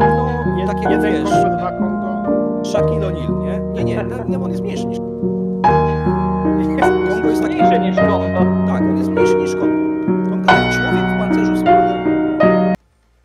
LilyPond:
<<
  \new Staff \with { instrumentName = "Upright piano" } { \time 6/8 \key ees \minor \tempo 4. = 49 aes''4 ges''8 f''4 d''8 | ees''2~ ees''8 r8 | aes''4. ges''4 f''8 | ees''4. bes'4. |
fis''4. f''4 dis''8 | }
  \new Staff \with { instrumentName = "Upright piano" } { \clef bass \time 6/8 \key ees \minor ees,8 ges8 <bes ees'>8 bes,,8 aes8 <bes d'>8 | ees,8 ges8 bes,8 ges8 bes8 ges8 | ees,8 ges8 ees'8 ges'8 ees'8 ges8 | ges,8 ges8 ees'8 ges'8 ees'8 ges8 |
b,,8 fis8 dis'8 fis'8 dis'8 fis8 | }
>>